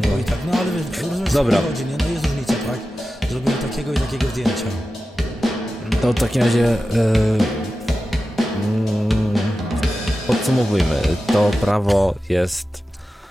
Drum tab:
CC |----------------|----------------|----------------|----------------|
HH |x-x-x-x-x-x-x-x-|x-x-x-x-x-x-x-x-|x-x-x-x-x-x-x-x-|x-x-x-x-x-x-x-x-|
SD |--o-o-------o---|----o-------o---|----o-------o---|----o-------o---|
T2 |----------------|----------------|----------------|----------------|
FT |----------------|----------------|----------------|----------------|
BD |o-o-------o-----|o-o-------o-----|o-o-------o-----|o-o-------o-----|

CC |----------------|x---------------|
HH |x-x-x-x-x-x-----|--o-o-o-o-o-o-o-|
SD |----o-------o---|----oo------o---|
T2 |--------------o-|----------------|
FT |---------------o|----------------|
BD |o-o-------o-----|o-o-----o-o---o-|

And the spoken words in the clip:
no. i tak. No ale wiesz, rozumiesz, Dobra. co chodzi, nie? No jest różnica, tak? Zrobiłem takiego i takiego zdjęcia. To w takim razie yy, yy, podsumowujmy. To prawo jest